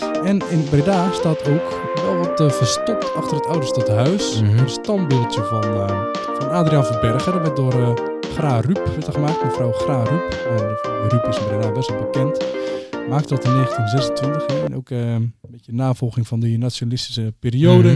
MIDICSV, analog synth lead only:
0, 0, Header, 1, 2, 480
1, 0, Start_track
1, 0, Tempo, 521739
1, 376, Time_signature, 4, 2, 24, 8
1, 13500, End_track
2, 0, Start_track
2, 0, Title_t, "Analog synth lead"
2, 0, Program_c, 0, 81
2, 857, Note_on_c, 0, 69, 84
2, 1097, Note_on_c, 0, 72, 94
2, 1111, Note_off_c, 0, 69, 0
2, 1331, Note_off_c, 0, 72, 0
2, 1336, Note_on_c, 0, 72, 96
2, 1559, Note_off_c, 0, 72, 0
2, 1576, Note_on_c, 0, 72, 101
2, 2057, Note_on_c, 0, 74, 102
2, 2071, Note_off_c, 0, 72, 0
2, 2290, Note_off_c, 0, 74, 0
2, 2296, Note_on_c, 0, 74, 107
2, 2536, Note_on_c, 0, 75, 107
2, 2549, Note_off_c, 0, 74, 0
2, 2776, Note_on_c, 0, 72, 104
2, 2790, Note_off_c, 0, 75, 0
2, 3016, Note_on_c, 0, 70, 98
2, 3030, Note_off_c, 0, 72, 0
2, 3257, Note_on_c, 0, 72, 94
2, 3271, Note_off_c, 0, 70, 0
2, 3977, Note_off_c, 0, 72, 0
2, 4697, Note_on_c, 0, 70, 91
2, 4936, Note_on_c, 0, 74, 105
2, 4950, Note_off_c, 0, 70, 0
2, 5411, Note_off_c, 0, 74, 0
2, 5417, Note_on_c, 0, 74, 112
2, 5897, Note_on_c, 0, 75, 106
2, 5911, Note_off_c, 0, 74, 0
2, 6131, Note_off_c, 0, 75, 0
2, 6136, Note_on_c, 0, 75, 109
2, 6360, Note_off_c, 0, 75, 0
2, 6377, Note_on_c, 0, 75, 103
2, 6617, Note_on_c, 0, 74, 106
2, 6631, Note_off_c, 0, 75, 0
2, 6858, Note_on_c, 0, 72, 94
2, 6872, Note_off_c, 0, 74, 0
2, 7098, Note_on_c, 0, 70, 90
2, 7111, Note_off_c, 0, 72, 0
2, 7817, Note_off_c, 0, 70, 0
2, 8537, Note_on_c, 0, 69, 85
2, 8778, Note_on_c, 0, 72, 98
2, 8792, Note_off_c, 0, 69, 0
2, 9252, Note_off_c, 0, 72, 0
2, 9258, Note_on_c, 0, 72, 100
2, 9738, Note_on_c, 0, 74, 104
2, 9752, Note_off_c, 0, 72, 0
2, 9972, Note_off_c, 0, 74, 0
2, 9978, Note_on_c, 0, 74, 107
2, 10217, Note_on_c, 0, 75, 109
2, 10231, Note_off_c, 0, 74, 0
2, 10458, Note_on_c, 0, 72, 104
2, 10472, Note_off_c, 0, 75, 0
2, 10698, Note_on_c, 0, 70, 95
2, 10712, Note_off_c, 0, 72, 0
2, 10938, Note_on_c, 0, 72, 94
2, 10952, Note_off_c, 0, 70, 0
2, 11657, Note_off_c, 0, 72, 0
2, 12377, Note_on_c, 0, 74, 103
2, 12618, Note_on_c, 0, 77, 107
2, 12631, Note_off_c, 0, 74, 0
2, 12857, Note_on_c, 0, 74, 106
2, 12871, Note_off_c, 0, 77, 0
2, 13337, Note_on_c, 0, 72, 101
2, 13351, Note_off_c, 0, 74, 0
2, 13500, Note_off_c, 0, 72, 0
2, 13500, End_track
0, 0, End_of_file